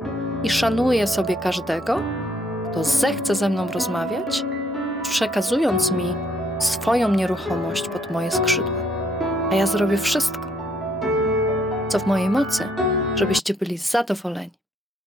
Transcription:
0.01 1.90 A1 medium
0.05 1.96 C#4 medium
0.31 0.70 E2 soft
0.55 0.94 A4 soft
0.80 1.18 C#5 soft
1.05 1.42 E5 soft
1.27 1.65 A5 soft
1.52 1.88 C#6 soft
1.73 1.97 E6 soft
1.94 2.85 A1 medium
1.94 2.87 D4 medium
2.18 2.55 A2 soft
2.42 2.78 A4 soft
2.65 2.88 F5 soft
2.86 5.65 G#1 medium
2.86 3.78 C#4 medium
3.08 3.46 G#2 soft
3.32 3.69 B4 soft
3.56 3.93 E5 soft
3.78 4.26 B3 medium
3.78 4.17 B5 soft
4.02 4.41 E5 soft
4.27 4.75 C#4 medium
4.27 4.66 E6 medium
4.52 4.90 B6 medium
4.74 5.69 D4 medium
4.74 5.14 E6 soft
4.99 5.37 B5 soft
5.24 5.61 E5 soft
5.47 5.70 B4 soft
5.69 7.43 A1 medium
5.69 7.47 F#4 loud
5.93 6.28 E2 soft
6.15 6.50 C#5 soft
6.38 6.72 E5 soft
6.59 6.94 A5 soft
6.82 7.17 C#6 soft
7.03 7.38 E6 medium
7.25 7.47 A6 medium
7.46 8.31 G#1 medium
7.46 8.33 G#4 medium
7.70 8.04 G#2 soft
7.90 8.25 D5 medium
8.13 8.34 E5 medium
8.33 10.99 A1 medium
8.33 9.20 F#4 loud
8.56 8.91 E2 medium
8.77 9.12 C#5 medium
8.99 9.34 E5 soft
9.21 9.65 E4 medium
9.21 9.57 A5 medium
9.44 9.80 C#6 medium
9.68 10.04 E6 medium
9.90 10.26 A6 medium
10.13 10.49 E6 medium
10.36 10.71 C#6 medium
10.59 10.94 A5 medium
10.81 11.03 E5 medium
11.02 12.75 D2 medium
11.02 12.78 A4 loud
11.25 11.60 A2 medium
11.48 11.83 D5 medium
11.71 12.05 F#5 medium
11.93 12.27 A5 medium
12.15 12.49 D6 medium
12.37 12.71 F#6 medium
12.58 12.79 A6 medium
12.77 13.39 D2 medium
12.77 13.39 F#4 loud
13.01 13.35 A2 medium
13.23 13.39 C5 medium

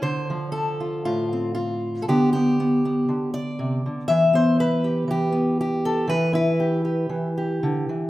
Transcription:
0.02 2.05 D3 medium
0.02 0.51 C5 medium
0.30 2.09 F3 medium
0.52 1.56 A4 medium
0.80 1.04 F4 soft
1.05 2.05 A2 soft
1.05 1.53 F4 medium
1.33 2.06 C4 soft
1.55 2.07 F4 medium
2.02 2.08 A4 medium
2.08 3.07 D3 medium
2.08 2.34 B3 medium
2.08 2.32 G4 medium
2.33 2.59 B3 medium
2.33 3.33 G4 medium
2.60 2.85 B3 medium
2.85 4.33 B3 soft
3.09 3.85 D3 medium
3.34 4.07 D5 medium
3.59 3.84 C3 medium
3.86 4.09 D3 medium
4.08 5.07 E3 medium
4.08 4.83 E5 loud
4.33 5.31 B3 medium
4.33 4.59 C5 medium
4.60 5.58 B4 medium
4.84 5.09 G4 soft
5.08 6.07 E3 medium
5.08 5.59 G4 medium
5.32 6.05 B3 soft
5.61 6.09 G4 medium
5.85 6.09 A4 medium
6.07 7.09 E3 medium
6.07 6.34 B4 loud
6.33 8.09 E4 medium
6.33 7.89 B4 medium
6.60 6.83 G4 soft
6.85 7.36 G4 soft
7.09 7.62 E3 medium
7.38 8.09 G4 soft
7.63 7.89 D3 medium
7.89 8.09 E3 soft

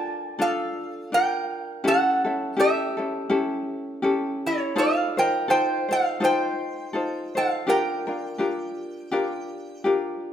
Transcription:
0.00 0.38 D4 medium
0.00 0.39 F4 medium
0.00 0.39 A4 medium
0.00 0.38 A#4 medium
0.00 0.36 D5 medium
0.00 0.43 A5 loud
0.39 1.11 D4 medium
0.39 1.12 F4 medium
0.39 1.16 A4 medium
0.39 1.09 A4 medium
0.39 1.09 F5 medium
1.12 1.84 D4 medium
1.12 1.84 F4 medium
1.12 1.84 A#4 medium
1.12 1.82 A#4 medium
1.12 1.88 G5 medium
1.84 2.25 C#4 medium
1.84 2.25 E4 medium
1.84 2.25 G4 medium
1.84 2.23 A4 medium
1.84 2.55 A4 medium
1.88 2.60 F#5 loud
2.25 2.56 C#4 soft
2.25 2.57 E4 medium
2.25 2.57 A4 soft
2.57 2.98 C#4 medium
2.57 2.97 E4 medium
2.57 2.98 G4 medium
2.57 4.41 G4 medium
2.57 2.96 A4 medium
2.57 4.51 E5 medium
2.97 3.28 C#4 soft
2.97 3.29 E4 soft
2.97 3.30 A4 soft
3.30 4.02 C#4 medium
3.30 4.02 E4 medium
3.30 4.01 G4 medium
3.30 4.04 A4 medium
4.02 4.76 C#4 medium
4.02 4.76 E4 medium
4.02 4.75 G4 medium
4.02 4.76 A4 medium
4.46 4.75 E4 medium
4.46 4.78 C#5 medium
4.76 5.17 D#4 medium
4.76 5.17 F4 medium
4.76 5.17 A4 medium
4.76 5.15 A4 medium
4.76 5.16 C5 medium
4.76 5.19 F5 medium
5.17 5.48 D#4 soft
5.17 5.49 F4 medium
5.17 5.47 A#4 medium
5.17 5.49 C5 medium
5.17 5.50 G5 medium
5.48 5.90 D#4 medium
5.48 5.89 F4 medium
5.48 5.89 A4 medium
5.48 5.87 C5 medium
5.48 5.88 C5 medium
5.48 5.92 G5 medium
5.89 6.19 D#4 soft
5.89 6.20 F4 soft
5.89 6.20 A4 medium
5.89 6.21 C5 soft
5.89 6.24 F5 medium
6.20 6.93 D#4 medium
6.20 6.94 F4 medium
6.20 6.92 A4 medium
6.20 6.94 C5 medium
6.20 7.32 C5 medium
6.25 7.37 G5 medium
6.93 7.35 D#4 medium
6.93 7.35 F4 medium
6.93 7.35 A4 medium
6.93 7.34 C5 medium
7.35 7.67 D#4 soft
7.35 7.67 F4 soft
7.35 7.66 A4 medium
7.35 7.67 C5 medium
7.35 7.69 F5 medium
7.67 8.07 D4 medium
7.67 8.07 F4 medium
7.67 8.08 G4 medium
7.67 8.06 A#4 medium
7.67 9.82 A#4 medium
7.67 9.82 G5 medium
8.07 8.38 D4 soft
8.07 8.39 F4 medium
8.07 8.39 A#4 medium
8.38 9.12 D4 medium
8.38 9.12 F4 medium
8.38 9.10 G4 medium
8.38 9.13 A#4 medium
9.12 9.85 D4 medium
9.12 9.85 F4 medium
9.12 9.83 G4 medium
9.12 9.86 A#4 medium
9.84 10.32 D4 medium
9.84 10.32 F4 medium
9.84 10.32 G4 medium
9.84 10.32 A#4 medium

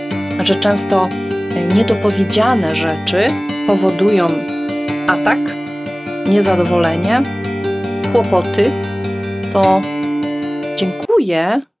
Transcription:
0.00 2.00 D3 medium
0.00 0.30 D4 soft
0.00 0.19 F4 soft
0.00 0.11 A4 soft
0.11 1.69 G2 medium
0.11 1.70 A4 soft
0.30 0.69 A#3 soft
0.50 0.89 G4 soft
0.70 1.10 A#3 soft
0.90 1.29 G4 soft
1.11 1.49 A#3 soft
1.31 2.08 G4 soft
1.50 1.89 A#3 soft
1.70 3.37 G2 medium
1.70 3.29 A4 medium
1.90 2.28 A#3 soft
2.10 2.48 G4 soft
2.30 2.68 A#3 soft
2.49 2.88 G4 soft
2.69 3.08 A#3 soft
2.89 3.37 G4 soft
3.09 3.37 A#3 soft
3.29 4.88 D3 medium
3.29 4.89 A4 medium
3.49 3.88 D4 medium
3.69 4.07 F4 soft
3.88 4.28 D4 soft
4.08 4.47 F4 soft
4.29 4.68 D4 soft
4.48 5.26 F4 soft
4.69 5.07 D4 soft
4.88 8.38 D3 medium
4.88 6.45 A4 soft
5.08 5.47 D4 soft
5.28 5.65 F4 soft
5.47 5.85 D4 soft
5.66 6.05 F4 soft
5.86 6.25 D4 soft
6.06 6.53 F4 soft
6.25 6.65 D4 soft
6.45 8.02 G2 medium
6.45 8.04 A4 medium
6.65 7.03 A#3 soft
6.85 7.23 G4 medium
7.04 7.43 A#3 medium
7.24 7.63 G4 soft
7.44 7.83 A#3 soft
7.64 8.43 G4 soft
7.84 8.23 A#3 soft
8.03 9.70 G2 medium
8.03 9.64 A4 medium
8.24 8.63 A#3 soft
8.44 8.82 G4 medium
8.64 9.03 A#3 soft
8.83 9.22 G4 soft
9.04 9.42 A#3 soft
9.23 9.71 G4 soft
9.43 9.71 A#3 soft
9.63 11.05 D3 medium
9.63 11.05 A4 medium
9.83 10.21 D4 soft
10.03 10.42 F4 soft
10.23 10.61 D4 soft
10.42 10.82 F4 soft
10.63 11.01 D4 soft
10.82 11.05 F4 soft

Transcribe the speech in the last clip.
że często e, niedopowiedziane rzeczy powodują atak, niezadowolenie, kłopoty, to dziękuję